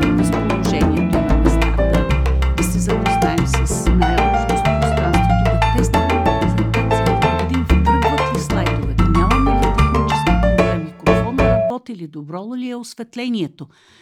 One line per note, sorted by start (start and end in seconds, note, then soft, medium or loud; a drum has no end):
0.00 0.76 A1 medium
0.00 0.11 F3 medium
0.00 0.10 A#3 medium
0.00 0.09 D4 medium
0.00 0.11 F4 medium
0.00 0.12 F5 medium
0.00 high bongo soft
0.00 low bongo medium
0.00 high conga medium
0.00 high timbale medium
0.00 low timbale medium
0.00 claves medium
0.17 0.32 E3 medium
0.17 1.43 A3 medium
0.17 1.42 C#4 medium
0.17 0.31 E4 medium
0.17 0.32 E5 medium
0.17 high bongo soft
0.17 high conga medium
0.33 0.61 E3 medium
0.33 0.61 E4 medium
0.33 0.61 E5 medium
0.33 high bongo medium
0.33 high timbale medium
0.49 high bongo soft
0.49 high timbale medium
0.49 claves medium
0.65 0.93 G3 medium
0.65 0.93 G4 medium
0.65 0.93 A4 medium
0.65 high bongo medium
0.65 high conga loud
0.81 1.11 E2 medium
0.81 low bongo loud
0.81 high conga medium
0.81 low timbale medium
0.97 1.12 E3 medium
0.97 1.12 E4 medium
0.97 1.12 E5 medium
0.97 low bongo medium
0.97 high conga medium
0.97 claves medium
1.13 1.28 A#1 medium
1.13 1.41 E3 medium
1.13 1.41 E4 medium
1.13 1.41 E5 medium
1.13 low bongo loud
1.13 low conga medium
1.13 low timbale medium
1.29 2.04 A1 medium
1.29 low conga medium
1.29 low timbale medium
1.45 1.59 E3 medium
1.45 1.59 E4 medium
1.45 1.59 E5 medium
1.45 low bongo medium
1.45 low conga medium
1.45 low timbale medium
1.62 high bongo medium
1.62 high conga soft
1.62 high timbale medium
1.62 claves medium
1.77 2.86 E3 medium
1.77 2.86 G3 medium
1.77 2.86 C4 medium
1.77 1.94 D5 medium
1.77 high bongo soft
1.77 high conga soft
1.93 2.10 C5 medium
1.93 high bongo medium
1.93 high conga medium
1.93 high timbale medium
2.09 2.54 C2 medium
2.09 high bongo soft
2.09 low conga medium
2.09 high timbale medium
2.09 claves medium
2.26 high bongo medium
2.26 high conga soft
2.42 high bongo soft
2.42 high conga soft
2.42 high timbale medium
2.57 3.32 A1 medium
2.57 high bongo soft
2.57 low bongo medium
2.57 high conga medium
2.57 high timbale medium
2.57 claves medium
2.75 high conga medium
2.89 3.11 F3 medium
2.89 3.12 G3 medium
2.89 3.12 A3 medium
2.89 high bongo medium
2.89 high conga soft
2.89 high timbale medium
3.05 3.21 G5 loud
3.05 high bongo soft
3.05 high conga soft
3.05 high timbale loud
3.05 claves medium
3.22 3.31 F5 medium
3.22 high bongo medium
3.22 high conga loud
3.38 3.68 C2 medium
3.38 high bongo soft
3.38 high conga loud
3.38 high timbale medium
3.53 high bongo medium
3.53 high conga soft
3.53 high timbale medium
3.53 claves medium
3.70 3.85 C2 medium
3.70 3.85 F3 soft
3.70 3.85 G3 soft
3.70 3.85 A3 medium
3.70 high bongo soft
3.70 high conga soft
3.86 4.61 A#1 medium
3.86 high bongo soft
3.86 low bongo medium
3.86 high conga medium
3.86 high timbale medium
4.02 4.17 F#5 loud
4.02 high timbale medium
4.17 4.95 G3 medium
4.17 4.96 A3 medium
4.17 4.96 A#3 medium
4.17 4.33 G5 loud
4.17 high bongo medium
4.17 high conga soft
4.17 high timbale medium
4.17 claves medium
4.33 4.49 F5 medium
4.33 high bongo soft
4.33 high conga soft
4.49 4.66 G5 medium
4.49 high bongo medium
4.49 high conga medium
4.49 high timbale medium
4.65 5.10 D2 medium
4.65 4.82 E5 medium
4.65 high bongo soft
4.65 low conga medium
4.65 high timbale medium
4.65 claves medium
4.82 4.92 F5 medium
4.82 high bongo medium
4.82 high conga soft
4.82 low conga medium
4.92 5.03 E5 medium
4.97 5.12 G3 soft
4.97 5.12 A3 soft
4.97 5.12 A#3 medium
4.97 high bongo soft
4.97 high conga soft
4.97 high timbale medium
5.03 5.14 F5 medium
5.13 5.88 A1 medium
5.13 5.30 G5 medium
5.13 high bongo soft
5.13 low bongo medium
5.13 high conga medium
5.13 high timbale loud
5.13 claves medium
5.30 5.45 F5 medium
5.30 high conga medium
5.45 5.62 E5 medium
5.45 high bongo medium
5.45 high timbale medium
5.62 5.72 A5 loud
5.62 high bongo soft
5.62 high conga soft
5.62 high timbale medium
5.62 claves medium
5.78 high bongo medium
5.78 high conga loud
5.93 6.23 E2 medium
5.93 6.70 E3 medium
5.93 6.70 A3 medium
5.93 6.71 C#4 medium
5.93 6.10 A4 medium
5.93 6.10 C#5 medium
5.93 6.10 E5 medium
5.93 6.10 A5 medium
5.93 high bongo medium
5.93 high conga loud
5.93 high timbale medium
6.10 6.26 G4 medium
6.10 6.26 G5 medium
6.10 high bongo medium
6.10 high conga soft
6.10 high timbale medium
6.10 claves medium
6.26 6.41 A#1 medium
6.26 6.42 A4 medium
6.26 6.42 C#5 medium
6.26 6.42 E5 medium
6.26 6.42 A5 medium
6.26 low bongo loud
6.26 high conga soft
6.41 7.17 A1 medium
6.41 low bongo medium
6.41 high conga medium
6.41 high timbale medium
6.58 low bongo medium
6.58 high timbale medium
6.74 7.20 E3 medium
6.74 7.21 A3 medium
6.74 7.21 C4 medium
6.74 high bongo medium
6.74 high timbale medium
6.74 claves medium
6.90 7.07 A4 medium
6.90 7.06 C5 medium
6.90 7.06 E5 medium
6.90 7.06 A5 medium
6.90 high bongo soft
6.90 high conga soft
7.06 7.23 G4 medium
7.06 7.23 G5 medium
7.06 high bongo medium
7.06 high conga loud
7.06 high timbale medium
7.22 7.67 E2 medium
7.22 7.39 A4 medium
7.22 7.39 C5 medium
7.22 7.39 E5 medium
7.22 7.39 A5 medium
7.22 high bongo soft
7.22 low conga medium
7.22 high timbale loud
7.22 claves medium
7.38 high bongo medium
7.38 high conga soft
7.54 high bongo soft
7.54 high conga soft
7.54 high timbale medium
7.70 8.45 D2 medium
7.70 high bongo soft
7.70 low bongo medium
7.70 high conga medium
7.70 high timbale medium
7.70 low timbale medium
7.70 claves medium
7.86 8.03 A#4 medium
7.86 8.02 A#5 loud
7.86 high conga medium
8.02 8.19 A4 medium
8.02 8.19 E5 medium
8.02 8.19 F5 medium
8.02 8.19 A5 medium
8.02 high bongo medium
8.02 high timbale medium
8.18 8.29 C5 medium
8.18 8.29 C6 loud
8.18 high bongo soft
8.18 high conga soft
8.18 high timbale loud
8.18 claves medium
8.35 high bongo medium
8.35 high conga loud
8.50 8.80 A1 loud
8.50 8.72 F3 medium
8.50 8.72 D4 medium
8.50 8.73 E4 medium
8.50 high bongo soft
8.50 high conga medium
8.50 high timbale medium
8.66 high bongo medium
8.66 high conga soft
8.66 high timbale medium
8.66 claves medium
8.82 8.98 A1 medium
8.82 high bongo soft
8.82 high conga soft
8.98 9.73 G1 loud
8.98 9.15 E6 medium
8.98 high bongo soft
8.98 low bongo medium
8.98 high conga medium
8.98 high timbale medium
9.15 9.31 C#6 loud
9.15 high conga medium
9.15 high timbale medium
9.30 9.47 D6 loud
9.30 high bongo medium
9.30 high conga soft
9.30 high timbale medium
9.30 claves medium
9.46 9.92 G3 medium
9.46 9.93 A3 medium
9.46 9.94 A#3 medium
9.46 9.62 G5 medium
9.46 high bongo soft
9.46 high conga soft
9.62 9.79 A#5 medium
9.62 high bongo medium
9.62 high conga loud
9.62 high timbale medium
9.78 10.23 D2 loud
9.78 9.94 D6 loud
9.78 high bongo soft
9.78 low conga loud
9.78 high timbale loud
9.78 claves medium
9.94 10.09 G3 soft
9.94 10.09 A3 soft
9.94 10.10 A#3 medium
9.94 10.10 C6 medium
9.94 high bongo medium
9.94 high conga soft
9.94 low conga medium
10.10 10.27 A5 medium
10.10 high bongo soft
10.10 high conga soft
10.10 high timbale medium
10.27 10.57 A1 medium
10.27 10.43 F5 medium
10.27 high bongo soft
10.27 low bongo medium
10.27 high conga medium
10.27 high timbale medium
10.27 claves medium
10.43 10.59 D5 medium
10.43 high conga medium
10.58 10.71 A1 medium
10.58 10.70 A4 loud
10.58 10.70 C#5 loud
10.58 10.70 E5 loud
10.58 high bongo loud
10.58 high conga loud
10.58 high timbale loud
10.58 claves loud
11.06 11.19 A1 loud
11.06 11.18 A4 loud
11.06 11.18 C#5 loud
11.06 11.18 E5 medium
11.06 high bongo loud
11.06 high conga loud
11.06 high timbale loud
11.06 claves loud
11.38 11.51 A1 loud
11.38 11.50 A4 medium
11.38 11.50 C#5 medium
11.38 11.70 C#5 medium
11.38 11.50 E5 medium
11.38 11.70 E5 loud
11.38 high bongo loud
11.38 high conga loud
11.38 high timbale loud
11.38 claves medium